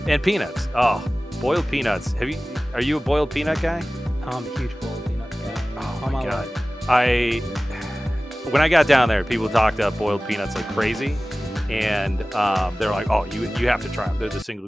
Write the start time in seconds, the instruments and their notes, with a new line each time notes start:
Already playing: fingered electric bass C2, string section D5 D6
0.06 tine electric piano C4 D4 E4 G4 B4, kick, tambourine, cabasa
0.20 tambourine
0.31 open hi-hat, tambourine, cabasa
0.45 muted fingered electric bass stroke, cabasa
0.56 fingered electric bass C3, kick, clap, cabasa
0.69 tambourine
0.81 fingered electric bass A1, tine electric piano A3 C4 E4 G4 B4, open hi-hat, tambourine, cabasa
0.94 tambourine, cabasa
1.06 fingered electric bass A1, kick, tambourine, cabasa
1.20 tambourine
1.31 fingered electric bass A1, open hi-hat, tambourine, cabasa
1.45 fingered electric bass A2, open hi-hat, tambourine, cabasa
1.56 kick, clap, cabasa
1.70 tambourine
1.81 fingered electric bass A1, open hi-hat, tambourine, cabasa
1.95 tambourine, cabasa
2.06 fingered electric bass G2, tine electric piano G3 D4 E4 F#4 B4, kick, tambourine, cabasa
2.19 tambourine
2.31 fingered electric bass G1, open hi-hat, tambourine, cabasa
2.45 tambourine, cabasa
2.56 kick, clap, cabasa
2.69 tambourine
2.81 fingered electric bass G1, open hi-hat, tambourine, cabasa
2.95 tambourine, cabasa
3.06 fingered electric bass G1, tine electric piano A3 D4 F#4 G4 B4, string section D5 D6, kick, tambourine, cabasa
3.31 fingered electric bass G1, finger snap, open hi-hat, tambourine, cabasa
3.45 fingered electric bass G2, tambourine, cabasa
3.56 kick, clap, cabasa
3.69 tambourine
3.81 fingered electric bass C2, finger snap, open hi-hat, tambourine, cabasa
3.95 tambourine, cabasa
4.05 tine electric piano C4 D4 E4 G4 B4, kick, tambourine, cabasa
4.20 tambourine
4.31 finger snap, open hi-hat, tambourine, cabasa
4.45 analog polysynth B4, muted fingered electric bass stroke, tambourine, cabasa
4.56 fingered electric bass C3, kick, clap, tambourine, cabasa
4.70 tambourine
4.81 fingered electric bass A1, tine electric piano A3 C4 E4 G4 B4, open hi-hat, tambourine, cabasa
4.95 tambourine, cabasa
5.06 fingered electric bass A1, kick, tambourine, cabasa
5.32 fingered electric bass A1, finger snap, open hi-hat, tambourine, cabasa
5.44 fingered electric bass A2, analog polysynth E5, tambourine, cabasa
5.56 kick, clap, tambourine, cabasa
5.70 tambourine
5.81 fingered electric bass A1, finger snap, open hi-hat, tambourine, cabasa
5.94 tambourine, cabasa
6.06 fingered electric bass G2, tine electric piano G3 D4 E4 F#4 B4, analog polysynth E5, kick, tambourine, cabasa
6.20 analog polysynth D5, tambourine
6.31 fingered electric bass G1, finger snap, open hi-hat, tambourine, cabasa
6.45 tambourine, cabasa
6.56 kick, clap, tambourine, cabasa
6.69 tambourine
6.81 fingered electric bass G1, open hi-hat, tambourine, cabasa
6.94 tambourine, cabasa
7.05 fingered electric bass G1, tine electric piano A3 D4 F#4 G4 B4, kick, tambourine, cabasa
7.31 fingered electric bass G1, finger snap, open hi-hat, tambourine, cabasa
7.45 fingered electric bass G2, tambourine, cabasa
7.56 kick, clap, cabasa
7.69 tambourine
7.81 fingered electric bass C2, finger snap, open hi-hat, tambourine, cabasa
7.94 tambourine, cabasa
8.06 tine electric piano C4 D4 E4 G4 B4, kick, tambourine, cabasa
8.19 tambourine
8.31 finger snap, open hi-hat, tambourine, cabasa
8.44 analog polysynth B4, muted fingered electric bass stroke, tambourine, cabasa
8.56 fingered electric bass C3, kick, clap, tambourine, cabasa
8.69 tambourine
8.81 fingered electric bass A1, tine electric piano A3 C4 E4 G4 B4, open hi-hat, tambourine, cabasa
8.95 tambourine, cabasa
9.06 fingered electric bass A1, kick, tambourine, cabasa
9.20 tambourine
9.31 fingered electric bass A1, finger snap, open hi-hat, tambourine, cabasa
9.44 fingered electric bass A2, analog polysynth E5, open hi-hat, tambourine, cabasa
9.56 kick, clap, tambourine, cabasa
9.70 clap, tambourine
9.81 fingered electric bass A1, finger snap, open hi-hat, tambourine, cabasa
9.95 tambourine, cabasa
10.06 fingered electric bass G2, tine electric piano F#3 G3 D4 E4 B4, tambourine, cabasa
10.20 analog polysynth G5, tambourine
10.31 analog polysynth G5, snare, open hi-hat, tambourine, cabasa
10.45 fingered electric bass B1, tambourine, cabasa
10.55 snare, clap, tambourine, cabasa
10.69 fingered electric bass G2, snare, tambourine
10.81 fingered electric bass G1, snare, open hi-hat, tambourine, cabasa
10.94 snare, tambourine, cabasa
11.06 fingered electric bass G1, tine electric piano A3 D4 F#4 G4 B4, string section E5 E6, kick, crash, tambourine, cabasa
11.19 tambourine
11.31 fingered electric bass G1, finger snap, open hi-hat, tambourine, cabasa
11.44 fingered electric bass G2, tambourine, cabasa
11.56 kick, clap, tambourine, cabasa
11.81 fingered electric bass C2, finger snap, open hi-hat, tambourine, cabasa
11.95 tambourine, cabasa
12.06 tine electric piano C4 D4 E4 G4 B4, kick, tambourine, cabasa
12.20 tambourine
12.32 finger snap, open hi-hat, tambourine, cabasa
12.44 analog polysynth B4, muted fingered electric bass stroke, tambourine, cabasa
12.56 fingered electric bass C3, kick, clap, tambourine, cabasa
12.71 tambourine
12.80 fingered electric bass A1, tine electric piano A3 C4 E4 G4 B4, open hi-hat, tambourine, cabasa
12.95 tambourine, cabasa
13.06 fingered electric bass A1, kick, tambourine, cabasa
13.20 tambourine
13.31 fingered electric bass A1, finger snap, open hi-hat, tambourine, cabasa
13.45 fingered electric bass A2, analog polysynth E5, tambourine, cabasa
13.56 kick, clap, tambourine, cabasa
13.81 fingered electric bass A1, finger snap, open hi-hat, tambourine, cabasa
13.95 tambourine, cabasa
14.06 fingered electric bass G2, tine electric piano G3 D4 E4 F#4 B4, analog polysynth E5, kick, tambourine, cabasa
14.20 analog polysynth D5, tambourine
14.31 fingered electric bass G1, finger snap, open hi-hat, tambourine, cabasa